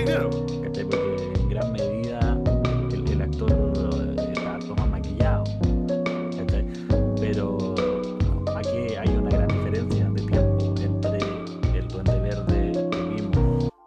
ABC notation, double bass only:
X:1
M:4/4
L:1/16
Q:"Swing 16ths" 1/4=70
K:D#m
V:1 name="Double bass" clef=bass
B,,,3 z3 B,,,4- B,,, A,,, B,,,2 =D,,2 | C,,2 C,, z3 C,,2 G,,,2 z6 | G,,,3 z3 F,,,4- F,,, G,,, F,,,2 G,,,2 | =G,,,2 G,,, z3 A,,,2 A,,,2 z4 B,,,2 |]